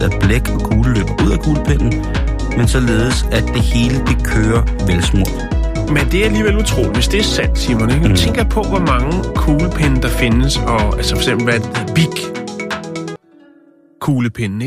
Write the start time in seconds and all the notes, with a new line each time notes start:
Already playing: G#3 B3 G#4 A#5
0.11 G#1 D#4 D#5, closed hi-hat, claves
0.23 D#5 D#6, kick, clap, closed hi-hat
0.35 G#4 G#5, closed hi-hat, mid tom
0.47 G#1 D#4 D#5, open hi-hat, claves
0.59 D#5 D#6, closed hi-hat
0.71 G#4 G#5, kick, closed hi-hat, claves
0.83 D#4 D#5, clap, closed hi-hat
0.95 G#1 D#5 D#6, open hi-hat
1.07 G#4 G#5, closed hi-hat, claves
1.19 D#4 D#5, kick, clap, closed hi-hat
1.31 A#1 D#5 D#6, closed hi-hat, claves
1.43 A#1 G#4 G#5, open hi-hat
1.55 D#4 D#5, closed hi-hat
1.67 D#4 D#5 D#6, kick, closed hi-hat, claves
1.79 G#4 G#5, closed hi-hat
1.91 G#1 D#4 D#5, mid tom, open hi-hat, claves
2.03 G#1 D#5 D#6, closed hi-hat
2.15 C#4 G#4 C#5 G#5, kick, clap, closed hi-hat
2.27 D#4 D#5, closed hi-hat, mid tom, claves
2.39 G#1 D#5 D#6, open hi-hat
2.51 G#4 G#5, closed hi-hat, claves
2.63 D#4 D#5, kick, closed hi-hat
2.75 D#5 D#6, closed hi-hat
2.87 G#1 B3 G#4 B4 G#5, mid tom, open hi-hat, claves
2.99 D#4 D#5, closed hi-hat
3.11 D#5 D#6, kick, clap, closed hi-hat, claves
3.23 B1 G#4 G#5, closed hi-hat
3.35 B1 D#4 D#5, open hi-hat
3.47 D#5 D#6, closed hi-hat, claves
3.59 G#4 G#5, kick, closed hi-hat
3.71 D#4 D#5, closed hi-hat, claves
3.83 G#1 D#5 D#6, mid tom, open hi-hat
3.95 G#1 G#4 G#5, closed hi-hat
4.07 D#4 D#5, kick, clap, closed hi-hat, claves
4.19 D#5 D#6, closed hi-hat, mid tom
4.31 G#1 G#4 G#5, open hi-hat, claves
4.43 D#4 D#5, closed hi-hat
4.55 D#5 D#6, kick, closed hi-hat
4.67 G#4 G#5, clap, closed hi-hat, claves
4.79 G#1 D#4 D#5, open hi-hat
4.91 G#4 G#5, closed hi-hat, claves
5.03 B4 B5, kick, clap, closed hi-hat
5.15 D#2 G#4 G#5, closed hi-hat
5.27 F#1 D#4 D#5, open hi-hat, claves
5.39 G#5 G#6, closed hi-hat
5.51 E3 G#3 B3 E4 B4 E5, kick, closed hi-hat
5.63 B4 B5, closed hi-hat
5.75 G#1 E4 E5, mid tom, open hi-hat, claves
5.87 G#1 B3 B4, closed hi-hat
5.99 E4 B4 E5 B5, kick, clap, closed hi-hat, claves
6.11 E4 E5, closed hi-hat, mid tom
6.23 G#1 B3 B4, open hi-hat
6.35 B4 B5, closed hi-hat, claves
6.47 E4 E5, kick, closed hi-hat
6.59 B3 B4, closed hi-hat, claves
6.71 G#1 C#4 B4 C#5 B5, mid tom, open hi-hat
6.83 E4 E5, closed hi-hat
6.95 B3 B4, kick, clap, closed hi-hat, claves
7.07 B1 B4 B5, closed hi-hat
7.19 B1 E4 E5, open hi-hat, claves
7.31 B3 B4, closed hi-hat
7.43 B4 B5, kick, closed hi-hat
7.55 E4 E5, closed hi-hat, claves
7.67 G#1 B3 B4, mid tom, open hi-hat
7.79 G#1 B4 B5, closed hi-hat, claves
7.91 E4 E5, kick, clap, closed hi-hat
8.03 B3 B4, closed hi-hat, mid tom
8.15 G#1 B4 B5, open hi-hat, claves
8.27 E4 E5, closed hi-hat
8.39 B3 B4, kick, closed hi-hat, claves
8.51 B4 B5, clap, closed hi-hat
8.63 G#1 E4 E5, open hi-hat
8.75 B3 B4, closed hi-hat, claves
8.87 B4 B5, kick, clap, closed hi-hat
8.99 A#1 E4 E5, closed hi-hat, claves
9.11 A#1 B3 B4, open hi-hat
9.23 B4 B5, closed hi-hat
9.35 D#4 E4 D#5 E5, kick, closed hi-hat, claves
9.47 B3 B4, closed hi-hat
9.59 G#1 B4 B5, mid tom, open hi-hat, claves
9.71 G#1 E4 E5, closed hi-hat
9.83 B3 E4 B4 E5, kick, clap, closed hi-hat
9.95 B4 B5, closed hi-hat, mid tom, claves
10.07 G#1 E4 E5, open hi-hat
10.19 B3 B4, closed hi-hat, claves
10.31 B4 B5, kick, closed hi-hat
10.43 E4 E5, closed hi-hat
10.55 G#1 B3 F#4 B4 F#5, mid tom, open hi-hat, claves
10.67 B4 B5, closed hi-hat
10.79 E4 E5, kick, clap, closed hi-hat, claves
10.91 B1 B3 B4, closed hi-hat
11.03 B1 B4 B5, open hi-hat
11.15 E4 E5, closed hi-hat, claves
11.27 B3 B4, closed hi-hat
11.39 B4 B5, closed hi-hat, claves
11.51 E4 E5, mid tom, open hi-hat
11.64 B3 B4, closed hi-hat
11.76 B4 B5, clap, closed hi-hat, claves
11.88 E4 E5, closed hi-hat, mid tom
11.99 B3 B4, open hi-hat, claves
12.12 B4 B5, closed hi-hat
12.24 E4 E5, closed hi-hat
12.36 B3 B4, clap, closed hi-hat, claves
12.47 G#4 G#5, open hi-hat
12.60 E4 E5, closed hi-hat, claves
12.72 E5 E6, clap, closed hi-hat
12.84 G#4 G#5, closed hi-hat
12.96 E4 E5, open hi-hat, claves
13.08 G#4 G#5, closed hi-hat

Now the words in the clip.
at blæk og kugle løber ud af kuglepinden, men således at det hele det kører velsmurt. Men det er alligevel utroligt, hvis det er sandt, Simon. Ikke? Nu Mm. tænker jeg på, hvor mange kuglepinde der findes, og altså for eksempel, hvad er det, der hedder Big kuglepinde,